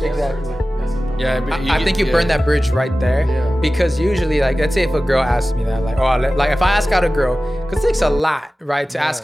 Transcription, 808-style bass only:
0, 0, Header, 1, 2, 480
1, 0, Start_track
1, 0, Key_signature, 1, "minor"
1, 0, Tempo, 447761
1, 642, Time_signature, 4, 2, 24, 8
1, 8788, End_track
2, 0, Start_track
2, 0, Title_t, "808-style bass"
2, 0, Program_c, 0, 38
2, 0, Note_on_c, 0, 26, 106
2, 599, Note_off_c, 0, 26, 0
2, 642, Note_on_c, 0, 26, 112
2, 1799, Note_off_c, 0, 26, 0
2, 1842, Note_on_c, 0, 26, 109
2, 2533, Note_off_c, 0, 26, 0
2, 2561, Note_on_c, 0, 36, 106
2, 2922, Note_on_c, 0, 48, 104
2, 2938, Note_off_c, 0, 36, 0
2, 3101, Note_on_c, 0, 36, 99
2, 3117, Note_off_c, 0, 48, 0
2, 3273, Note_off_c, 0, 36, 0
2, 3282, Note_on_c, 0, 36, 105
2, 4439, Note_off_c, 0, 36, 0
2, 4481, Note_on_c, 0, 29, 111
2, 5639, Note_off_c, 0, 29, 0
2, 5681, Note_on_c, 0, 29, 106
2, 6373, Note_off_c, 0, 29, 0
2, 6402, Note_on_c, 0, 28, 114
2, 7093, Note_off_c, 0, 28, 0
2, 7122, Note_on_c, 0, 26, 105
2, 8279, Note_off_c, 0, 26, 0
2, 8322, Note_on_c, 0, 26, 111
2, 8788, Note_off_c, 0, 26, 0
2, 8788, End_track
0, 0, End_of_file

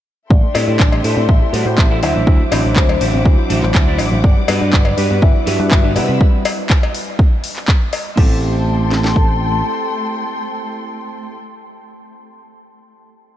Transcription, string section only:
0, 0, Header, 1, 2, 480
1, 0, Start_track
1, 0, Tempo, 491803
1, 299, Time_signature, 4, 2, 24, 8
1, 13048, End_track
2, 0, Start_track
2, 0, Title_t, "String section"
2, 0, Program_c, 0, 48
2, 298, Note_on_c, 0, 69, 76
2, 299, Note_on_c, 0, 79, 69
2, 301, Note_on_c, 0, 76, 74
2, 301, Note_on_c, 0, 84, 88
2, 1962, Note_off_c, 0, 69, 0
2, 1962, Note_off_c, 0, 79, 0
2, 1963, Note_off_c, 0, 76, 0
2, 1963, Note_off_c, 0, 84, 0
2, 1978, Note_on_c, 0, 78, 74
2, 1978, Note_on_c, 0, 86, 88
2, 1979, Note_on_c, 0, 72, 75
2, 1979, Note_on_c, 0, 76, 71
2, 4117, Note_off_c, 0, 72, 0
2, 4117, Note_off_c, 0, 76, 0
2, 4137, Note_on_c, 0, 71, 79
2, 5780, Note_off_c, 0, 78, 0
2, 5780, Note_off_c, 0, 86, 0
2, 5801, Note_off_c, 0, 71, 0
2, 5815, Note_on_c, 0, 83, 70
2, 5817, Note_on_c, 0, 72, 76
2, 5817, Note_on_c, 0, 88, 80
2, 6054, Note_off_c, 0, 83, 0
2, 6055, Note_off_c, 0, 72, 0
2, 6055, Note_off_c, 0, 88, 0
2, 7979, Note_on_c, 0, 84, 86
2, 7980, Note_on_c, 0, 69, 71
2, 7980, Note_on_c, 0, 79, 74
2, 7981, Note_on_c, 0, 57, 79
2, 11086, Note_off_c, 0, 69, 0
2, 11086, Note_off_c, 0, 79, 0
2, 11086, Note_off_c, 0, 84, 0
2, 11087, Note_off_c, 0, 57, 0
2, 13048, End_track
0, 0, End_of_file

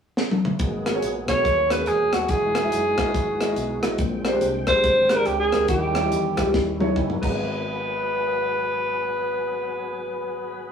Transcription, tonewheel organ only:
0, 0, Header, 1, 2, 480
1, 0, Start_track
1, 0, Key_signature, 5, "minor"
1, 0, Tempo, 423729
1, 675, Time_signature, 4, 2, 24, 8
1, 12141, End_track
2, 0, Start_track
2, 0, Title_t, "Tonewheel organ"
2, 0, Program_c, 0, 16
2, 673, Note_on_c, 0, 54, 58
2, 673, Note_on_c, 0, 58, 52
2, 673, Note_on_c, 0, 68, 66
2, 674, Note_on_c, 0, 59, 49
2, 2577, Note_off_c, 0, 54, 0
2, 2577, Note_off_c, 0, 58, 0
2, 2577, Note_off_c, 0, 68, 0
2, 2578, Note_off_c, 0, 59, 0
2, 2601, Note_on_c, 0, 63, 54
2, 2602, Note_on_c, 0, 52, 57
2, 2602, Note_on_c, 0, 56, 51
2, 2603, Note_on_c, 0, 66, 64
2, 4504, Note_off_c, 0, 52, 0
2, 4504, Note_off_c, 0, 63, 0
2, 4504, Note_off_c, 0, 66, 0
2, 4514, Note_on_c, 0, 60, 58
2, 4517, Note_on_c, 0, 79, 65
2, 4518, Note_on_c, 0, 50, 59
2, 6408, Note_off_c, 0, 56, 0
2, 6421, Note_off_c, 0, 60, 0
2, 6423, Note_off_c, 0, 50, 0
2, 6423, Note_off_c, 0, 79, 0
2, 6447, Note_on_c, 0, 55, 53
2, 6447, Note_on_c, 0, 61, 57
2, 6449, Note_on_c, 0, 64, 68
2, 6451, Note_on_c, 0, 51, 59
2, 8169, Note_off_c, 0, 55, 0
2, 8169, Note_off_c, 0, 61, 0
2, 8171, Note_off_c, 0, 51, 0
2, 8171, Note_off_c, 0, 64, 0
2, 8185, Note_on_c, 0, 54, 49
2, 8186, Note_on_c, 0, 68, 48
2, 8186, Note_on_c, 0, 71, 60
2, 8188, Note_on_c, 0, 59, 51
2, 12140, Note_off_c, 0, 54, 0
2, 12141, Note_off_c, 0, 59, 0
2, 12141, Note_off_c, 0, 68, 0
2, 12141, Note_off_c, 0, 71, 0
2, 12141, End_track
0, 0, End_of_file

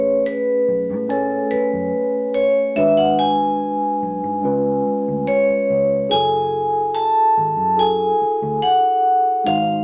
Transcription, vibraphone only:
0, 0, Header, 1, 2, 480
1, 0, Start_track
1, 0, Tempo, 835655
1, 1588, Time_signature, 4, 2, 24, 8
1, 5649, End_track
2, 0, Start_track
2, 0, Title_t, "Vibraphone"
2, 0, Program_c, 0, 11
2, 0, Note_on_c, 0, 73, 85
2, 131, Note_off_c, 0, 73, 0
2, 151, Note_on_c, 0, 71, 80
2, 633, Note_on_c, 0, 69, 69
2, 644, Note_off_c, 0, 71, 0
2, 867, Note_on_c, 0, 71, 76
2, 878, Note_off_c, 0, 69, 0
2, 1346, Note_on_c, 0, 73, 74
2, 1362, Note_off_c, 0, 71, 0
2, 1586, Note_on_c, 0, 76, 96
2, 1594, Note_off_c, 0, 73, 0
2, 1708, Note_on_c, 0, 78, 76
2, 1711, Note_off_c, 0, 76, 0
2, 1831, Note_off_c, 0, 78, 0
2, 1832, Note_on_c, 0, 80, 94
2, 3029, Note_on_c, 0, 73, 86
2, 3066, Note_off_c, 0, 80, 0
2, 3510, Note_on_c, 0, 80, 101
2, 3523, Note_off_c, 0, 73, 0
2, 3990, Note_on_c, 0, 81, 98
2, 4003, Note_off_c, 0, 80, 0
2, 4476, Note_on_c, 0, 80, 89
2, 4484, Note_off_c, 0, 81, 0
2, 4953, Note_on_c, 0, 78, 90
2, 4967, Note_off_c, 0, 80, 0
2, 5437, Note_on_c, 0, 77, 97
2, 5446, Note_off_c, 0, 78, 0
2, 5649, Note_off_c, 0, 77, 0
2, 5649, End_track
0, 0, End_of_file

